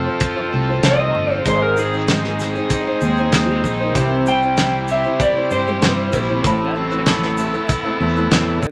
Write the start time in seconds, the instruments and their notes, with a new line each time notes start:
Already playing: overdriven electric guitar F3 C4 F4 A4, tonewheel organ C4 F4 A4 C5, grand piano F4 A4 C5
0.06 steel-string acoustic guitar C4 F4 C5
0.20 overdriven electric guitar F4, kick, closed hi-hat
0.36 steel-string acoustic guitar C4 F4 C5
0.52 fingered electric bass C2, steel-string acoustic guitar A3 C4 F4 C5, overdriven electric guitar A4
0.69 steel-string acoustic guitar C4 F4 C5
0.83 fingered electric bass C2, steel-string acoustic guitar F3 A3 C4 F4 C5, overdriven electric guitar C4, electric slide guitar D#5, snare, closed hi-hat
1.15 fingered electric bass G1, overdriven electric guitar F4
1.29 steel-string acoustic guitar C4 F4 C5
1.44 fingered electric bass G#1, overdriven electric guitar G#2, steel-string acoustic guitar G#3 D#4 G#4 C5, tonewheel organ C4 D#4 G#4 C5, grand piano D#4 G#4 C5, electric slide guitar C5, kick, closed hi-hat, shaker
1.62 electric slide guitar A#4
1.77 steel-string acoustic guitar G#3 D#4 G#4 C5, overdriven electric guitar C4, electric slide guitar G#4, shaker
1.93 steel-string acoustic guitar D#4 G#4 C5, shaker
2.08 steel-string acoustic guitar G#3 D#4 G#4 C5, overdriven electric guitar D#4, snare, closed hi-hat, shaker
2.24 snare
2.39 steel-string acoustic guitar G#3 D#4 G#4 C5, overdriven electric guitar G#4, snare, shaker
2.55 steel-string acoustic guitar D#4 G#4 C5, shaker
2.70 overdriven electric guitar D#4, kick, closed hi-hat, shaker
2.87 steel-string acoustic guitar D#4 G#4 C5
3.01 fingered electric bass D#2, steel-string acoustic guitar G#3 D#4 G#4, overdriven electric guitar G#4, shaker
3.05 steel-string acoustic guitar C5
3.17 steel-string acoustic guitar G#4 C5, shaker
3.21 steel-string acoustic guitar D#4
3.32 fingered electric bass D#2, steel-string acoustic guitar G#3 D#4 G#4 C5, overdriven electric guitar C4, grand piano D#4 G#4 C5, snare, closed hi-hat, shaker
3.64 fingered electric bass A#1, overdriven electric guitar D#4, kick, shaker
3.80 steel-string acoustic guitar D#4 G#4 C5
3.93 fingered electric bass C2, overdriven electric guitar C3, steel-string acoustic guitar C3 E3, tonewheel organ C4 E4 G4 C5, grand piano E4 G4 C5, kick, closed hi-hat, shaker
3.97 steel-string acoustic guitar G3 C4 E4 C5
4.26 overdriven electric guitar G3, steel-string acoustic guitar G3 C4 E4 C5, electric slide guitar G5, shaker
4.42 steel-string acoustic guitar G3 C4 E4 C5, shaker
4.57 steel-string acoustic guitar C3 E3 G3 C4 E4 C5, overdriven electric guitar E4, snare, closed hi-hat, shaker
4.88 steel-string acoustic guitar G3 C4 E4 C5, overdriven electric guitar G4, electric slide guitar E5, shaker
5.04 steel-string acoustic guitar G3 C4 E4 C5, shaker
5.20 overdriven electric guitar E4, electric slide guitar D5, kick, closed hi-hat, shaker
5.36 steel-string acoustic guitar G3 C4 E4 C5
5.51 fingered electric bass G2, steel-string acoustic guitar G3 C4 E4 C5, overdriven electric guitar G4, electric slide guitar C5, shaker
5.67 steel-string acoustic guitar G3 C4 E4 C5, shaker
5.82 fingered electric bass G2, steel-string acoustic guitar C3 E3 G3 C4 E4 C5, overdriven electric guitar G3, snare, closed hi-hat, shaker
6.13 fingered electric bass A#1, overdriven electric guitar E4, kick, shaker
6.29 steel-string acoustic guitar G3 C4 E4 C5
6.42 fingered electric bass A1, steel-string acoustic guitar A2 E3 A3 C4 E4, overdriven electric guitar A2, tonewheel organ E4 A4, grand piano A4, kick, closed hi-hat, shaker
6.46 grand piano B5
6.75 steel-string acoustic guitar A3 C4 E4 B4, overdriven electric guitar C4
6.91 steel-string acoustic guitar A3 C4 E4 B4, shaker
7.06 steel-string acoustic guitar A2 E3 A3 E4, overdriven electric guitar B3, snare, closed hi-hat, shaker
7.22 snare
7.37 steel-string acoustic guitar A3 C4 E4 B4, overdriven electric guitar E4, shaker
7.53 steel-string acoustic guitar A3 E4 B4, shaker
7.69 overdriven electric guitar B3, kick, closed hi-hat, shaker
7.84 steel-string acoustic guitar A3 C4 E4 B4
8.00 fingered electric bass E2, steel-string acoustic guitar A3 C4 E4 B4, overdriven electric guitar E4
8.16 steel-string acoustic guitar A3 C4 E4 B4, shaker
8.31 fingered electric bass E2, steel-string acoustic guitar A2 E3 A3 E4 B4, overdriven electric guitar C4, snare, closed hi-hat, shaker
8.63 fingered electric bass F#1, overdriven electric guitar B3, kick, shaker